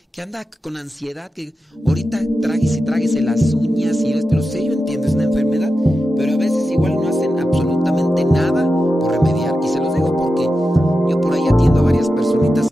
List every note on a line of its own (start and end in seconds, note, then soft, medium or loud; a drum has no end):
1.70 6.56 A3 medium
1.70 4.13 A#3 medium
1.70 6.56 D4 medium
1.70 12.68 C6 medium
1.70 shaker soft
1.87 high conga medium
1.87 shaker soft
2.19 shaker medium
2.33 shaker soft
2.50 shaker soft
2.62 high conga medium
2.80 shaker medium
2.94 shaker soft
3.11 shaker soft
3.41 high conga medium
3.41 shaker medium
3.55 shaker soft
3.72 shaker soft
4.03 shaker medium
4.15 11.46 C4 medium
4.15 shaker soft
4.32 high conga medium
4.32 shaker soft
4.64 shaker medium
4.77 shaker soft
4.95 shaker soft
5.07 high conga medium
5.25 shaker medium
5.39 shaker soft
5.56 shaker soft
5.85 high conga medium
5.85 shaker medium
6.00 shaker soft
6.17 shaker soft
6.47 shaker medium
6.60 11.46 F3 medium
6.60 11.46 D#4 medium
6.60 11.46 G4 medium
6.60 11.46 A#4 medium
6.60 shaker medium
6.78 high conga medium
6.78 shaker soft
7.09 shaker medium
7.22 shaker medium
7.39 shaker soft
7.53 high conga medium
7.70 shaker medium
7.83 shaker soft
8.01 shaker soft
8.31 high conga medium
8.31 shaker medium
8.45 shaker soft
8.61 shaker soft
8.92 shaker medium
9.05 shaker medium
9.22 high conga medium
9.22 shaker soft
9.53 shaker medium
9.67 shaker soft
9.84 shaker soft
9.97 high conga medium
10.15 shaker medium
10.28 shaker medium
10.46 shaker soft
10.76 high conga medium
10.76 shaker medium
10.90 shaker soft
11.07 shaker soft
11.37 shaker medium
11.46 11.80 A#1 medium
11.46 12.68 A3 medium
11.46 12.68 A#3 medium
11.46 12.68 C4 medium
11.46 12.68 D4 medium
11.51 12.68 F4 medium
11.51 12.68 A4 medium
11.51 shaker soft
11.67 high conga medium
11.67 shaker soft
11.80 11.93 F1 medium
11.98 shaker medium
12.12 shaker soft
12.29 shaker soft
12.42 high conga medium
12.60 shaker medium